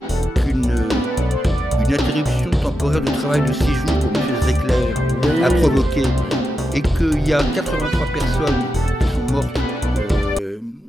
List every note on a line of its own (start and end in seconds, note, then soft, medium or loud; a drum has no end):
0.00 0.34 E3 medium
0.00 0.34 E4 medium
0.00 0.34 G4 medium
0.00 2.49 F#5 medium
0.09 0.29 E1 loud
0.09 0.59 A4 medium
0.09 open hi-hat medium
0.23 closed hi-hat medium
0.36 0.55 B1 loud
0.36 2.50 B3 medium
0.36 2.50 A4 medium
0.36 2.50 D5 medium
0.36 kick loud
0.36 closed hi-hat medium
0.50 closed hi-hat soft
0.63 0.83 B1 medium
0.63 closed hi-hat loud
0.77 closed hi-hat medium
0.90 1.00 B1 medium
0.90 1.28 B4 medium
0.90 snare loud
0.90 closed hi-hat medium
1.04 closed hi-hat soft
1.17 1.37 B1 medium
1.17 closed hi-hat medium
1.31 1.45 C5 loud
1.31 closed hi-hat medium
1.44 1.54 F#1 medium
1.44 2.22 D5 loud
1.44 kick loud
1.44 closed hi-hat medium
1.58 closed hi-hat soft
1.71 1.91 B1 loud
1.71 closed hi-hat loud
1.85 closed hi-hat medium
1.99 2.08 B1 medium
1.99 snare loud
1.99 closed hi-hat medium
2.12 closed hi-hat soft
2.26 2.45 B1 loud
2.26 open hi-hat medium
2.39 closed hi-hat medium
2.52 2.72 D2 loud
2.52 4.67 D3 medium
2.52 4.67 A3 medium
2.52 4.67 C4 medium
2.52 8.97 G4 medium
2.52 kick loud
2.52 closed hi-hat medium
2.66 closed hi-hat soft
2.80 2.99 D2 medium
2.80 closed hi-hat medium
2.93 closed hi-hat medium
3.07 3.16 D2 medium
3.07 snare loud
3.07 closed hi-hat medium
3.20 closed hi-hat soft
3.34 3.53 D2 medium
3.34 3.48 A4 loud
3.34 closed hi-hat medium
3.47 3.53 G4 medium
3.47 closed hi-hat medium
3.60 3.70 D1 medium
3.60 4.16 G4 loud
3.60 kick loud
3.60 closed hi-hat medium
3.74 closed hi-hat soft
3.88 4.07 D2 loud
3.88 snare medium
3.88 closed hi-hat loud
4.01 closed hi-hat medium
4.15 4.24 D2 medium
4.15 4.70 D5 loud
4.15 snare loud
4.15 closed hi-hat medium
4.28 closed hi-hat soft
4.42 4.61 D2 loud
4.42 open hi-hat medium
4.55 closed hi-hat medium
4.69 4.88 C2 loud
4.69 10.39 B2 medium
4.69 6.83 C3 medium
4.69 6.83 A3 medium
4.69 5.24 C5 loud
4.69 kick loud
4.69 closed hi-hat soft
4.82 closed hi-hat soft
4.96 5.15 C2 medium
4.96 closed hi-hat medium
5.09 closed hi-hat medium
5.23 5.32 C2 medium
5.23 5.65 B4 loud
5.23 snare loud
5.23 closed hi-hat medium
5.37 closed hi-hat soft
5.50 5.69 C2 medium
5.50 closed hi-hat medium
5.64 5.77 A4 medium
5.64 closed hi-hat medium
5.77 5.86 G1 medium
5.77 6.54 C5 loud
5.77 kick loud
5.77 closed hi-hat soft
5.91 closed hi-hat soft
6.04 6.23 C2 loud
6.04 snare medium
6.04 closed hi-hat medium
6.18 closed hi-hat medium
6.31 6.41 C2 medium
6.31 snare loud
6.31 closed hi-hat medium
6.45 closed hi-hat soft
6.58 6.77 C2 loud
6.58 open hi-hat medium
6.72 closed hi-hat medium
6.84 7.04 E1 loud
6.84 8.99 E3 medium
6.84 10.39 F#5 medium
6.84 kick loud
6.84 closed hi-hat soft
6.99 closed hi-hat soft
7.12 7.31 E1 medium
7.12 closed hi-hat medium
7.26 closed hi-hat soft
7.39 7.49 E1 medium
7.39 snare loud
7.39 closed hi-hat soft
7.53 closed hi-hat soft
7.66 7.85 E1 medium
7.66 7.79 C5 loud
7.66 closed hi-hat medium
7.80 8.35 B4 loud
7.80 closed hi-hat medium
7.93 8.03 E2 medium
7.93 kick loud
7.93 closed hi-hat soft
8.07 closed hi-hat soft
8.20 8.39 E1 loud
8.20 snare medium
8.20 closed hi-hat medium
8.34 8.76 G4 medium
8.34 closed hi-hat medium
8.47 8.57 E1 medium
8.47 snare loud
8.47 closed hi-hat soft
8.61 closed hi-hat soft
8.74 8.94 E1 loud
8.74 9.25 A4 medium
8.74 open hi-hat medium
8.88 closed hi-hat soft
9.01 9.20 B1 loud
9.01 10.39 A4 medium
9.01 10.39 D5 medium
9.01 kick loud
9.01 closed hi-hat soft
9.15 closed hi-hat soft
9.28 9.48 B1 medium
9.28 closed hi-hat medium
9.42 closed hi-hat soft
9.55 9.65 B1 medium
9.55 9.97 B4 medium
9.55 snare loud
9.55 closed hi-hat soft
9.69 closed hi-hat soft
9.82 10.02 B1 medium
9.82 closed hi-hat medium
9.96 10.02 C5 loud
9.96 closed hi-hat medium
10.09 10.19 F#1 medium
10.09 10.39 D5 loud
10.09 kick loud
10.09 closed hi-hat soft
10.23 closed hi-hat soft